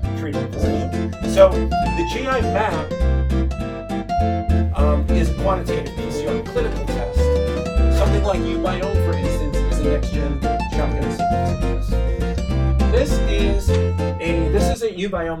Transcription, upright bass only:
0, 0, Header, 1, 2, 480
1, 0, Start_track
1, 0, Key_signature, -1, "major"
1, 0, Tempo, 296589
1, 1005, Time_signature, 4, 2, 24, 8
1, 8699, Key_signature, -2, "major"
1, 23858, End_track
2, 0, Start_track
2, 0, Title_t, "Upright bass"
2, 0, Program_c, 0, 32
2, 40, Note_on_c, 0, 43, 73
2, 810, Note_off_c, 0, 43, 0
2, 996, Note_on_c, 0, 41, 84
2, 1768, Note_off_c, 0, 41, 0
2, 1952, Note_on_c, 0, 36, 74
2, 2726, Note_off_c, 0, 36, 0
2, 2911, Note_on_c, 0, 34, 79
2, 3686, Note_off_c, 0, 34, 0
2, 3869, Note_on_c, 0, 41, 74
2, 4645, Note_off_c, 0, 41, 0
2, 4845, Note_on_c, 0, 36, 83
2, 5616, Note_off_c, 0, 36, 0
2, 5800, Note_on_c, 0, 31, 74
2, 6574, Note_off_c, 0, 31, 0
2, 6762, Note_on_c, 0, 41, 81
2, 7152, Note_off_c, 0, 41, 0
2, 7250, Note_on_c, 0, 40, 73
2, 7661, Note_off_c, 0, 40, 0
2, 7729, Note_on_c, 0, 38, 75
2, 8141, Note_off_c, 0, 38, 0
2, 8211, Note_on_c, 0, 36, 70
2, 8622, Note_off_c, 0, 36, 0
2, 8692, Note_on_c, 0, 34, 83
2, 9464, Note_off_c, 0, 34, 0
2, 9652, Note_on_c, 0, 29, 78
2, 10425, Note_off_c, 0, 29, 0
2, 10615, Note_on_c, 0, 31, 86
2, 11387, Note_off_c, 0, 31, 0
2, 11571, Note_on_c, 0, 38, 80
2, 12345, Note_off_c, 0, 38, 0
2, 12542, Note_on_c, 0, 36, 86
2, 13311, Note_off_c, 0, 36, 0
2, 13489, Note_on_c, 0, 31, 81
2, 14264, Note_off_c, 0, 31, 0
2, 14459, Note_on_c, 0, 41, 83
2, 14846, Note_off_c, 0, 41, 0
2, 14924, Note_on_c, 0, 29, 78
2, 15341, Note_off_c, 0, 29, 0
2, 15410, Note_on_c, 0, 31, 78
2, 15824, Note_off_c, 0, 31, 0
2, 15892, Note_on_c, 0, 33, 78
2, 16306, Note_off_c, 0, 33, 0
2, 16378, Note_on_c, 0, 34, 85
2, 16765, Note_off_c, 0, 34, 0
2, 16862, Note_on_c, 0, 34, 77
2, 17271, Note_off_c, 0, 34, 0
2, 17356, Note_on_c, 0, 33, 77
2, 17759, Note_off_c, 0, 33, 0
2, 17829, Note_on_c, 0, 31, 77
2, 18235, Note_off_c, 0, 31, 0
2, 18291, Note_on_c, 0, 29, 86
2, 18679, Note_off_c, 0, 29, 0
2, 18770, Note_on_c, 0, 31, 77
2, 19183, Note_off_c, 0, 31, 0
2, 19235, Note_on_c, 0, 33, 81
2, 19654, Note_off_c, 0, 33, 0
2, 19721, Note_on_c, 0, 34, 76
2, 20137, Note_off_c, 0, 34, 0
2, 20204, Note_on_c, 0, 36, 86
2, 20977, Note_off_c, 0, 36, 0
2, 21152, Note_on_c, 0, 31, 85
2, 21929, Note_off_c, 0, 31, 0
2, 22111, Note_on_c, 0, 41, 84
2, 22887, Note_off_c, 0, 41, 0
2, 23078, Note_on_c, 0, 36, 80
2, 23850, Note_off_c, 0, 36, 0
2, 23858, End_track
0, 0, End_of_file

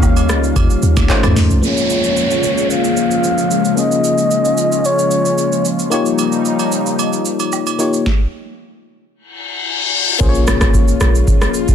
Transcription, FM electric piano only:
0, 0, Header, 1, 2, 480
1, 0, Start_track
1, 0, Tempo, 535714
1, 1463, Time_signature, 4, 2, 24, 8
1, 10521, End_track
2, 0, Start_track
2, 0, Title_t, "FM electric piano"
2, 0, Program_c, 0, 5
2, 0, Control_c, 0, 64, 127
2, 0, Note_on_c, 0, 58, 80
2, 0, Note_on_c, 0, 63, 73
2, 0, Note_on_c, 0, 65, 72
2, 0, Note_on_c, 0, 67, 74
2, 0, Note_on_c, 0, 73, 87
2, 947, Note_off_c, 0, 58, 0
2, 951, Note_off_c, 0, 63, 0
2, 955, Note_off_c, 0, 65, 0
2, 959, Note_off_c, 0, 67, 0
2, 963, Note_off_c, 0, 73, 0
2, 975, Note_on_c, 0, 57, 80
2, 979, Note_on_c, 0, 61, 76
2, 983, Note_on_c, 0, 63, 73
2, 988, Note_on_c, 0, 65, 74
2, 991, Note_on_c, 0, 72, 88
2, 996, Control_c, 0, 64, 0
2, 1163, Control_c, 0, 64, 127
2, 1445, Note_off_c, 0, 61, 0
2, 1448, Note_on_c, 0, 58, 59
2, 1453, Note_off_c, 0, 65, 0
2, 1456, Note_on_c, 0, 61, 57
2, 1459, Note_off_c, 0, 57, 0
2, 1463, Note_off_c, 0, 63, 0
2, 1464, Note_on_c, 0, 65, 56
2, 1467, Note_off_c, 0, 72, 0
2, 1472, Note_on_c, 0, 68, 55
2, 1473, Control_c, 0, 64, 0
2, 1480, Note_on_c, 0, 73, 67
2, 1650, Control_c, 0, 64, 127
2, 3340, Note_off_c, 0, 58, 0
2, 3344, Note_off_c, 0, 61, 0
2, 3348, Note_off_c, 0, 65, 0
2, 3352, Note_off_c, 0, 68, 0
2, 3356, Note_off_c, 0, 73, 0
2, 3366, Note_on_c, 0, 58, 62
2, 3375, Note_on_c, 0, 61, 59
2, 3382, Note_on_c, 0, 65, 53
2, 3391, Note_on_c, 0, 68, 57
2, 3398, Note_on_c, 0, 75, 66
2, 5259, Note_off_c, 0, 58, 0
2, 5263, Note_off_c, 0, 61, 0
2, 5267, Note_off_c, 0, 65, 0
2, 5271, Note_off_c, 0, 68, 0
2, 5275, Note_off_c, 0, 75, 0
2, 5289, Note_on_c, 0, 58, 75
2, 5297, Note_on_c, 0, 63, 68
2, 5305, Note_on_c, 0, 65, 68
2, 5312, Note_on_c, 0, 67, 64
2, 5315, Control_c, 0, 64, 0
2, 5320, Note_on_c, 0, 73, 78
2, 5487, Control_c, 0, 64, 127
2, 6942, Note_off_c, 0, 58, 0
2, 6947, Note_off_c, 0, 63, 0
2, 6951, Note_off_c, 0, 65, 0
2, 6954, Note_off_c, 0, 67, 0
2, 6958, Note_off_c, 0, 73, 0
2, 6975, Note_on_c, 0, 58, 61
2, 6979, Note_on_c, 0, 63, 55
2, 6984, Note_on_c, 0, 65, 52
2, 6988, Note_on_c, 0, 67, 53
2, 6992, Note_on_c, 0, 73, 66
2, 7219, Note_off_c, 0, 58, 0
2, 7221, Note_off_c, 0, 63, 0
2, 7224, Note_off_c, 0, 65, 0
2, 7226, Note_off_c, 0, 67, 0
2, 7228, Note_off_c, 0, 73, 0
2, 7237, Control_c, 0, 64, 0
2, 9129, Note_on_c, 0, 58, 80
2, 9137, Note_on_c, 0, 61, 70
2, 9145, Note_on_c, 0, 65, 74
2, 9153, Note_on_c, 0, 68, 72
2, 9160, Note_on_c, 0, 72, 68
2, 9212, Note_off_c, 0, 72, 0
2, 9218, Note_on_c, 0, 73, 86
2, 9335, Control_c, 0, 64, 127
2, 10521, Note_off_c, 0, 58, 0
2, 10521, Note_off_c, 0, 61, 0
2, 10521, Note_off_c, 0, 65, 0
2, 10521, Note_off_c, 0, 68, 0
2, 10521, Note_off_c, 0, 73, 0
2, 10521, End_track
0, 0, End_of_file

